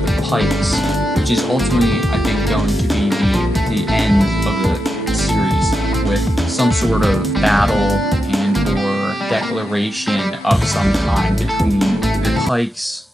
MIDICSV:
0, 0, Header, 1, 6, 480
1, 0, Start_track
1, 0, Tempo, 434783
1, 84, Time_signature, 4, 2, 24, 8
1, 13786, End_track
2, 0, Start_track
2, 0, Title_t, "Ambient pad"
2, 0, Program_c, 0, 92
2, 0, Note_on_c, 0, 60, 73
2, 0, Note_on_c, 0, 69, 90
2, 81, Note_on_c, 0, 65, 75
2, 82, Note_on_c, 0, 55, 81
2, 83, Note_on_c, 0, 58, 73
2, 3878, Note_off_c, 0, 69, 0
2, 3879, Note_off_c, 0, 60, 0
2, 3884, Note_off_c, 0, 65, 0
2, 3885, Note_off_c, 0, 58, 0
2, 3922, Note_on_c, 0, 57, 73
2, 3922, Note_on_c, 0, 60, 74
2, 3922, Note_on_c, 0, 64, 72
2, 3923, Note_on_c, 0, 69, 89
2, 7724, Note_off_c, 0, 57, 0
2, 7724, Note_off_c, 0, 60, 0
2, 7724, Note_off_c, 0, 64, 0
2, 7759, Note_on_c, 0, 65, 74
2, 7760, Note_on_c, 0, 58, 75
2, 7761, Note_on_c, 0, 60, 73
2, 9639, Note_off_c, 0, 55, 0
2, 9639, Note_off_c, 0, 69, 0
2, 9662, Note_off_c, 0, 65, 0
2, 9663, Note_off_c, 0, 58, 0
2, 9663, Note_off_c, 0, 60, 0
2, 11600, Note_on_c, 0, 57, 74
2, 11600, Note_on_c, 0, 64, 75
2, 11601, Note_on_c, 0, 60, 75
2, 11601, Note_on_c, 0, 69, 90
2, 11603, Note_on_c, 0, 55, 80
2, 13786, Note_off_c, 0, 55, 0
2, 13786, Note_off_c, 0, 57, 0
2, 13786, Note_off_c, 0, 60, 0
2, 13786, Note_off_c, 0, 64, 0
2, 13786, Note_off_c, 0, 69, 0
2, 13786, End_track
3, 0, Start_track
3, 0, Title_t, "Overdriven electric guitar"
3, 0, Program_c, 1, 29
3, 82, Note_on_c, 1, 55, 82
3, 180, Note_off_c, 1, 55, 0
3, 446, Note_on_c, 1, 55, 101
3, 792, Note_off_c, 1, 55, 0
3, 806, Note_on_c, 1, 62, 98
3, 1273, Note_off_c, 1, 62, 0
3, 1285, Note_on_c, 1, 60, 77
3, 1342, Note_off_c, 1, 60, 0
3, 1764, Note_on_c, 1, 58, 98
3, 1822, Note_off_c, 1, 58, 0
3, 1888, Note_on_c, 1, 53, 74
3, 1943, Note_off_c, 1, 53, 0
3, 2006, Note_on_c, 1, 67, 85
3, 2473, Note_off_c, 1, 67, 0
3, 2485, Note_on_c, 1, 55, 81
3, 2581, Note_off_c, 1, 55, 0
3, 2608, Note_on_c, 1, 55, 77
3, 2700, Note_off_c, 1, 55, 0
3, 2725, Note_on_c, 1, 58, 100
3, 2782, Note_off_c, 1, 58, 0
3, 3443, Note_on_c, 1, 58, 82
3, 3540, Note_off_c, 1, 58, 0
3, 3566, Note_on_c, 1, 55, 74
3, 3678, Note_off_c, 1, 55, 0
3, 3684, Note_on_c, 1, 53, 74
3, 3794, Note_off_c, 1, 53, 0
3, 3926, Note_on_c, 1, 57, 82
3, 4022, Note_off_c, 1, 57, 0
3, 4285, Note_on_c, 1, 57, 100
3, 4631, Note_off_c, 1, 57, 0
3, 4643, Note_on_c, 1, 64, 101
3, 5111, Note_off_c, 1, 64, 0
3, 5121, Note_on_c, 1, 62, 75
3, 5181, Note_off_c, 1, 62, 0
3, 5603, Note_on_c, 1, 60, 104
3, 5661, Note_off_c, 1, 60, 0
3, 5726, Note_on_c, 1, 55, 74
3, 5782, Note_off_c, 1, 55, 0
3, 5840, Note_on_c, 1, 69, 83
3, 6310, Note_off_c, 1, 69, 0
3, 6322, Note_on_c, 1, 57, 82
3, 6420, Note_off_c, 1, 57, 0
3, 6443, Note_on_c, 1, 57, 76
3, 6538, Note_off_c, 1, 57, 0
3, 6561, Note_on_c, 1, 60, 98
3, 6620, Note_off_c, 1, 60, 0
3, 7283, Note_on_c, 1, 62, 105
3, 7341, Note_off_c, 1, 62, 0
3, 7405, Note_on_c, 1, 57, 77
3, 7498, Note_off_c, 1, 57, 0
3, 7762, Note_on_c, 1, 55, 84
3, 7859, Note_off_c, 1, 55, 0
3, 8125, Note_on_c, 1, 55, 101
3, 8471, Note_off_c, 1, 55, 0
3, 8484, Note_on_c, 1, 62, 102
3, 8952, Note_off_c, 1, 62, 0
3, 8964, Note_on_c, 1, 60, 77
3, 9022, Note_off_c, 1, 60, 0
3, 9442, Note_on_c, 1, 58, 104
3, 9501, Note_off_c, 1, 58, 0
3, 9566, Note_on_c, 1, 53, 76
3, 9622, Note_off_c, 1, 53, 0
3, 9681, Note_on_c, 1, 67, 85
3, 10150, Note_off_c, 1, 67, 0
3, 10163, Note_on_c, 1, 55, 82
3, 10260, Note_off_c, 1, 55, 0
3, 10284, Note_on_c, 1, 55, 77
3, 10378, Note_off_c, 1, 55, 0
3, 10404, Note_on_c, 1, 58, 101
3, 10462, Note_off_c, 1, 58, 0
3, 11125, Note_on_c, 1, 60, 101
3, 11182, Note_off_c, 1, 60, 0
3, 11247, Note_on_c, 1, 55, 74
3, 11339, Note_off_c, 1, 55, 0
3, 11728, Note_on_c, 1, 57, 103
3, 11820, Note_off_c, 1, 57, 0
3, 11845, Note_on_c, 1, 55, 77
3, 12312, Note_off_c, 1, 55, 0
3, 12325, Note_on_c, 1, 57, 101
3, 12441, Note_off_c, 1, 57, 0
3, 12687, Note_on_c, 1, 69, 99
3, 12798, Note_off_c, 1, 69, 0
3, 13286, Note_on_c, 1, 57, 106
3, 13401, Note_off_c, 1, 57, 0
3, 13524, Note_on_c, 1, 60, 85
3, 13634, Note_off_c, 1, 60, 0
3, 13646, Note_on_c, 1, 69, 104
3, 13758, Note_off_c, 1, 69, 0
3, 13786, End_track
4, 0, Start_track
4, 0, Title_t, "Detuned saw bass"
4, 0, Program_c, 2, 39
4, 82, Note_on_c, 2, 31, 98
4, 182, Note_off_c, 2, 31, 0
4, 446, Note_on_c, 2, 31, 97
4, 1128, Note_off_c, 2, 31, 0
4, 1283, Note_on_c, 2, 38, 98
4, 1382, Note_off_c, 2, 38, 0
4, 1764, Note_on_c, 2, 31, 82
4, 1863, Note_off_c, 2, 31, 0
4, 1885, Note_on_c, 2, 29, 102
4, 1981, Note_off_c, 2, 29, 0
4, 2001, Note_on_c, 2, 31, 97
4, 2101, Note_off_c, 2, 31, 0
4, 2365, Note_on_c, 2, 31, 97
4, 3048, Note_off_c, 2, 31, 0
4, 3203, Note_on_c, 2, 38, 98
4, 3302, Note_off_c, 2, 38, 0
4, 3683, Note_on_c, 2, 34, 81
4, 3879, Note_off_c, 2, 34, 0
4, 3922, Note_on_c, 2, 33, 97
4, 4022, Note_off_c, 2, 33, 0
4, 4286, Note_on_c, 2, 33, 100
4, 4969, Note_off_c, 2, 33, 0
4, 5122, Note_on_c, 2, 40, 99
4, 5222, Note_off_c, 2, 40, 0
4, 5603, Note_on_c, 2, 33, 82
4, 5702, Note_off_c, 2, 33, 0
4, 5729, Note_on_c, 2, 31, 100
4, 5822, Note_off_c, 2, 31, 0
4, 5846, Note_on_c, 2, 33, 101
4, 5944, Note_off_c, 2, 33, 0
4, 6203, Note_on_c, 2, 33, 98
4, 6887, Note_off_c, 2, 33, 0
4, 7043, Note_on_c, 2, 40, 98
4, 7142, Note_off_c, 2, 40, 0
4, 7522, Note_on_c, 2, 33, 83
4, 7622, Note_off_c, 2, 33, 0
4, 7647, Note_on_c, 2, 31, 102
4, 7741, Note_off_c, 2, 31, 0
4, 7760, Note_on_c, 2, 31, 100
4, 7861, Note_off_c, 2, 31, 0
4, 8124, Note_on_c, 2, 31, 98
4, 8807, Note_off_c, 2, 31, 0
4, 8961, Note_on_c, 2, 38, 98
4, 9061, Note_off_c, 2, 38, 0
4, 9443, Note_on_c, 2, 31, 84
4, 9542, Note_off_c, 2, 31, 0
4, 9565, Note_on_c, 2, 29, 100
4, 9661, Note_off_c, 2, 29, 0
4, 11604, Note_on_c, 2, 33, 102
4, 11703, Note_off_c, 2, 33, 0
4, 11965, Note_on_c, 2, 33, 100
4, 12648, Note_off_c, 2, 33, 0
4, 12802, Note_on_c, 2, 40, 99
4, 12902, Note_off_c, 2, 40, 0
4, 13281, Note_on_c, 2, 33, 84
4, 13381, Note_off_c, 2, 33, 0
4, 13403, Note_on_c, 2, 31, 101
4, 13499, Note_off_c, 2, 31, 0
4, 13522, Note_on_c, 2, 33, 102
4, 13622, Note_off_c, 2, 33, 0
4, 13786, End_track
5, 0, Start_track
5, 0, Title_t, "Sub drop"
5, 0, Program_c, 3, 103
5, 11602, Note_on_c, 3, 60, 79
5, 13523, Note_off_c, 3, 60, 0
5, 13786, End_track
6, 0, Start_track
6, 0, Title_t, "Drums"
6, 82, Note_on_c, 9, 36, 108
6, 82, Note_on_c, 9, 42, 89
6, 192, Note_off_c, 9, 42, 0
6, 193, Note_off_c, 9, 36, 0
6, 195, Note_on_c, 9, 64, 100
6, 200, Note_on_c, 9, 63, 102
6, 203, Note_on_c, 9, 42, 43
6, 305, Note_off_c, 9, 64, 0
6, 311, Note_off_c, 9, 63, 0
6, 314, Note_off_c, 9, 42, 0
6, 319, Note_on_c, 9, 63, 89
6, 321, Note_on_c, 9, 42, 66
6, 429, Note_off_c, 9, 63, 0
6, 431, Note_off_c, 9, 42, 0
6, 561, Note_on_c, 9, 38, 117
6, 561, Note_on_c, 9, 42, 88
6, 672, Note_off_c, 9, 38, 0
6, 672, Note_off_c, 9, 42, 0
6, 684, Note_on_c, 9, 36, 94
6, 795, Note_off_c, 9, 36, 0
6, 802, Note_on_c, 9, 38, 88
6, 802, Note_on_c, 9, 42, 66
6, 805, Note_on_c, 9, 64, 88
6, 862, Note_off_c, 9, 38, 0
6, 862, Note_off_c, 9, 42, 0
6, 862, Note_on_c, 9, 38, 86
6, 862, Note_on_c, 9, 42, 68
6, 916, Note_off_c, 9, 64, 0
6, 923, Note_off_c, 9, 38, 0
6, 923, Note_off_c, 9, 42, 0
6, 923, Note_on_c, 9, 38, 90
6, 923, Note_on_c, 9, 42, 69
6, 981, Note_off_c, 9, 38, 0
6, 981, Note_off_c, 9, 42, 0
6, 981, Note_on_c, 9, 38, 90
6, 981, Note_on_c, 9, 42, 67
6, 1040, Note_off_c, 9, 42, 0
6, 1040, Note_on_c, 9, 42, 90
6, 1092, Note_off_c, 9, 38, 0
6, 1151, Note_off_c, 9, 42, 0
6, 1281, Note_on_c, 9, 42, 68
6, 1282, Note_on_c, 9, 36, 96
6, 1391, Note_off_c, 9, 42, 0
6, 1392, Note_off_c, 9, 36, 0
6, 1402, Note_on_c, 9, 42, 45
6, 1513, Note_off_c, 9, 42, 0
6, 1520, Note_on_c, 9, 38, 117
6, 1520, Note_on_c, 9, 42, 91
6, 1630, Note_off_c, 9, 38, 0
6, 1630, Note_off_c, 9, 42, 0
6, 1760, Note_on_c, 9, 42, 71
6, 1870, Note_off_c, 9, 42, 0
6, 1883, Note_on_c, 9, 42, 42
6, 1994, Note_off_c, 9, 42, 0
6, 2000, Note_on_c, 9, 42, 85
6, 2110, Note_off_c, 9, 42, 0
6, 2119, Note_on_c, 9, 64, 96
6, 2121, Note_on_c, 9, 63, 100
6, 2229, Note_off_c, 9, 64, 0
6, 2231, Note_off_c, 9, 63, 0
6, 2238, Note_on_c, 9, 63, 82
6, 2242, Note_on_c, 9, 36, 94
6, 2242, Note_on_c, 9, 42, 66
6, 2348, Note_off_c, 9, 63, 0
6, 2352, Note_off_c, 9, 42, 0
6, 2353, Note_off_c, 9, 36, 0
6, 2364, Note_on_c, 9, 36, 95
6, 2475, Note_off_c, 9, 36, 0
6, 2482, Note_on_c, 9, 38, 115
6, 2482, Note_on_c, 9, 42, 88
6, 2593, Note_off_c, 9, 38, 0
6, 2593, Note_off_c, 9, 42, 0
6, 2722, Note_on_c, 9, 64, 75
6, 2723, Note_on_c, 9, 42, 66
6, 2833, Note_off_c, 9, 64, 0
6, 2834, Note_off_c, 9, 42, 0
6, 2844, Note_on_c, 9, 38, 44
6, 2955, Note_off_c, 9, 38, 0
6, 2962, Note_on_c, 9, 46, 80
6, 3072, Note_off_c, 9, 46, 0
6, 3085, Note_on_c, 9, 36, 93
6, 3195, Note_off_c, 9, 36, 0
6, 3202, Note_on_c, 9, 38, 118
6, 3202, Note_on_c, 9, 42, 71
6, 3313, Note_off_c, 9, 38, 0
6, 3313, Note_off_c, 9, 42, 0
6, 3442, Note_on_c, 9, 38, 104
6, 3442, Note_on_c, 9, 42, 79
6, 3552, Note_off_c, 9, 38, 0
6, 3552, Note_off_c, 9, 42, 0
6, 3565, Note_on_c, 9, 36, 96
6, 3675, Note_off_c, 9, 36, 0
6, 3683, Note_on_c, 9, 38, 38
6, 3683, Note_on_c, 9, 42, 70
6, 3794, Note_off_c, 9, 38, 0
6, 3794, Note_off_c, 9, 42, 0
6, 3922, Note_on_c, 9, 36, 109
6, 3922, Note_on_c, 9, 42, 88
6, 4033, Note_off_c, 9, 36, 0
6, 4033, Note_off_c, 9, 42, 0
6, 4041, Note_on_c, 9, 64, 86
6, 4045, Note_on_c, 9, 42, 44
6, 4045, Note_on_c, 9, 63, 92
6, 4152, Note_off_c, 9, 64, 0
6, 4156, Note_off_c, 9, 42, 0
6, 4156, Note_off_c, 9, 63, 0
6, 4160, Note_on_c, 9, 63, 84
6, 4163, Note_on_c, 9, 42, 66
6, 4271, Note_off_c, 9, 63, 0
6, 4273, Note_off_c, 9, 42, 0
6, 4404, Note_on_c, 9, 38, 117
6, 4404, Note_on_c, 9, 42, 88
6, 4514, Note_off_c, 9, 38, 0
6, 4514, Note_off_c, 9, 42, 0
6, 4525, Note_on_c, 9, 36, 95
6, 4636, Note_off_c, 9, 36, 0
6, 4639, Note_on_c, 9, 64, 73
6, 4645, Note_on_c, 9, 42, 67
6, 4750, Note_off_c, 9, 64, 0
6, 4756, Note_off_c, 9, 42, 0
6, 4884, Note_on_c, 9, 42, 88
6, 4994, Note_off_c, 9, 42, 0
6, 5122, Note_on_c, 9, 36, 96
6, 5122, Note_on_c, 9, 42, 68
6, 5232, Note_off_c, 9, 36, 0
6, 5232, Note_off_c, 9, 42, 0
6, 5246, Note_on_c, 9, 42, 44
6, 5356, Note_off_c, 9, 42, 0
6, 5362, Note_on_c, 9, 38, 115
6, 5362, Note_on_c, 9, 42, 88
6, 5472, Note_off_c, 9, 38, 0
6, 5472, Note_off_c, 9, 42, 0
6, 5600, Note_on_c, 9, 42, 70
6, 5711, Note_off_c, 9, 42, 0
6, 5723, Note_on_c, 9, 42, 45
6, 5833, Note_off_c, 9, 42, 0
6, 5840, Note_on_c, 9, 42, 88
6, 5951, Note_off_c, 9, 42, 0
6, 5959, Note_on_c, 9, 63, 82
6, 5959, Note_on_c, 9, 64, 81
6, 6069, Note_off_c, 9, 64, 0
6, 6070, Note_off_c, 9, 63, 0
6, 6080, Note_on_c, 9, 42, 68
6, 6081, Note_on_c, 9, 36, 93
6, 6084, Note_on_c, 9, 63, 80
6, 6191, Note_off_c, 9, 36, 0
6, 6191, Note_off_c, 9, 42, 0
6, 6194, Note_off_c, 9, 63, 0
6, 6203, Note_on_c, 9, 36, 97
6, 6314, Note_off_c, 9, 36, 0
6, 6321, Note_on_c, 9, 38, 114
6, 6321, Note_on_c, 9, 42, 90
6, 6432, Note_off_c, 9, 38, 0
6, 6432, Note_off_c, 9, 42, 0
6, 6562, Note_on_c, 9, 42, 68
6, 6566, Note_on_c, 9, 64, 74
6, 6672, Note_off_c, 9, 42, 0
6, 6676, Note_off_c, 9, 64, 0
6, 6684, Note_on_c, 9, 38, 44
6, 6794, Note_off_c, 9, 38, 0
6, 6801, Note_on_c, 9, 46, 79
6, 6911, Note_off_c, 9, 46, 0
6, 6923, Note_on_c, 9, 36, 94
6, 7033, Note_off_c, 9, 36, 0
6, 7039, Note_on_c, 9, 38, 116
6, 7039, Note_on_c, 9, 42, 70
6, 7149, Note_off_c, 9, 38, 0
6, 7149, Note_off_c, 9, 42, 0
6, 7278, Note_on_c, 9, 42, 91
6, 7388, Note_off_c, 9, 42, 0
6, 7402, Note_on_c, 9, 36, 96
6, 7513, Note_off_c, 9, 36, 0
6, 7521, Note_on_c, 9, 38, 38
6, 7521, Note_on_c, 9, 42, 70
6, 7632, Note_off_c, 9, 38, 0
6, 7632, Note_off_c, 9, 42, 0
6, 7761, Note_on_c, 9, 36, 112
6, 7761, Note_on_c, 9, 42, 88
6, 7871, Note_off_c, 9, 36, 0
6, 7872, Note_off_c, 9, 42, 0
6, 7878, Note_on_c, 9, 63, 88
6, 7881, Note_on_c, 9, 64, 82
6, 7882, Note_on_c, 9, 42, 43
6, 7988, Note_off_c, 9, 63, 0
6, 7991, Note_off_c, 9, 64, 0
6, 7993, Note_off_c, 9, 42, 0
6, 8000, Note_on_c, 9, 42, 69
6, 8003, Note_on_c, 9, 63, 78
6, 8111, Note_off_c, 9, 42, 0
6, 8113, Note_off_c, 9, 63, 0
6, 8240, Note_on_c, 9, 38, 119
6, 8240, Note_on_c, 9, 42, 90
6, 8351, Note_off_c, 9, 38, 0
6, 8351, Note_off_c, 9, 42, 0
6, 8363, Note_on_c, 9, 36, 100
6, 8474, Note_off_c, 9, 36, 0
6, 8480, Note_on_c, 9, 42, 70
6, 8486, Note_on_c, 9, 64, 70
6, 8590, Note_off_c, 9, 42, 0
6, 8596, Note_off_c, 9, 64, 0
6, 8719, Note_on_c, 9, 42, 89
6, 8830, Note_off_c, 9, 42, 0
6, 8960, Note_on_c, 9, 42, 69
6, 8961, Note_on_c, 9, 36, 98
6, 9070, Note_off_c, 9, 42, 0
6, 9071, Note_off_c, 9, 36, 0
6, 9084, Note_on_c, 9, 42, 44
6, 9194, Note_off_c, 9, 42, 0
6, 9201, Note_on_c, 9, 38, 119
6, 9201, Note_on_c, 9, 42, 90
6, 9311, Note_off_c, 9, 38, 0
6, 9311, Note_off_c, 9, 42, 0
6, 9440, Note_on_c, 9, 42, 68
6, 9551, Note_off_c, 9, 42, 0
6, 9563, Note_on_c, 9, 42, 43
6, 9673, Note_off_c, 9, 42, 0
6, 11602, Note_on_c, 9, 42, 90
6, 11602, Note_on_c, 9, 49, 95
6, 11603, Note_on_c, 9, 36, 113
6, 11713, Note_off_c, 9, 42, 0
6, 11713, Note_off_c, 9, 49, 0
6, 11714, Note_off_c, 9, 36, 0
6, 11721, Note_on_c, 9, 64, 90
6, 11725, Note_on_c, 9, 42, 45
6, 11727, Note_on_c, 9, 63, 101
6, 11831, Note_off_c, 9, 64, 0
6, 11835, Note_off_c, 9, 42, 0
6, 11837, Note_off_c, 9, 63, 0
6, 11841, Note_on_c, 9, 42, 69
6, 11851, Note_on_c, 9, 63, 78
6, 11952, Note_off_c, 9, 42, 0
6, 11961, Note_off_c, 9, 63, 0
6, 12082, Note_on_c, 9, 38, 115
6, 12082, Note_on_c, 9, 42, 90
6, 12193, Note_off_c, 9, 38, 0
6, 12193, Note_off_c, 9, 42, 0
6, 12205, Note_on_c, 9, 36, 97
6, 12316, Note_off_c, 9, 36, 0
6, 12323, Note_on_c, 9, 42, 70
6, 12324, Note_on_c, 9, 64, 78
6, 12433, Note_off_c, 9, 42, 0
6, 12435, Note_off_c, 9, 64, 0
6, 12562, Note_on_c, 9, 42, 93
6, 12672, Note_off_c, 9, 42, 0
6, 12801, Note_on_c, 9, 42, 71
6, 12802, Note_on_c, 9, 36, 100
6, 12911, Note_off_c, 9, 42, 0
6, 12912, Note_off_c, 9, 36, 0
6, 12923, Note_on_c, 9, 42, 45
6, 13033, Note_off_c, 9, 42, 0
6, 13041, Note_on_c, 9, 38, 119
6, 13041, Note_on_c, 9, 42, 93
6, 13151, Note_off_c, 9, 38, 0
6, 13151, Note_off_c, 9, 42, 0
6, 13282, Note_on_c, 9, 42, 72
6, 13392, Note_off_c, 9, 42, 0
6, 13404, Note_on_c, 9, 42, 45
6, 13514, Note_off_c, 9, 42, 0
6, 13521, Note_on_c, 9, 42, 90
6, 13631, Note_off_c, 9, 42, 0
6, 13649, Note_on_c, 9, 64, 98
6, 13650, Note_on_c, 9, 63, 91
6, 13759, Note_off_c, 9, 64, 0
6, 13761, Note_off_c, 9, 63, 0
6, 13786, End_track
0, 0, End_of_file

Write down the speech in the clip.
the Pikes, which is ultimately, I think, going to be the the end of the series with some sort of battle and or declaration of some kind between the Pikes